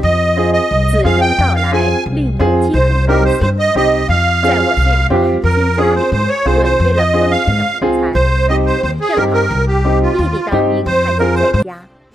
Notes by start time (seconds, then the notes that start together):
0.03 F2 D#5
0.36 C4 F4 G#4
0.53 D#5
0.71 C2
1.04 F2 C4 F4 G#4 F5
1.21 G5
1.39 F2
1.56 F5
1.72 C4 F4 G#4 G#5
2.06 C2
2.39 F2 C4 F4 G#4
2.74 C2 C5
3.08 C4 D#4 G4 A#4
3.25 C5
3.41 G2 C5
3.59 D#5
3.75 C2 C4 D#4 G4 D#5
4.09 F2 F5
4.43 C4 F4 G#4
4.77 C2
5.10 F2 C4 F4 G4
5.44 F2 A#4
5.77 C4 F4 G#4
5.95 C5
6.12 G#2 C5
6.29 C#5
6.45 C2 C4 F4 G#4 C5
6.63 C5
6.80 F2
6.97 D#5
7.13 C4 F4 G#4
7.31 F5
7.47 G#2
7.81 C#2 C4 F4 G#4
8.15 C2 C5
8.48 C4 D#4 G4 D#5
8.66 C5
8.83 D#2 C5
9.00 G#4
9.16 G2 C4 D#4 G4 A#4
9.33 A#4
9.51 C2
9.67 G4
9.85 C4 D#4 G4
10.02 F4
10.19 D#2
10.51 G2 C4 D#4 G4
10.86 F2 C5
11.19 C4 F4 G#4 A#4
11.35 C5
11.53 G#2 C5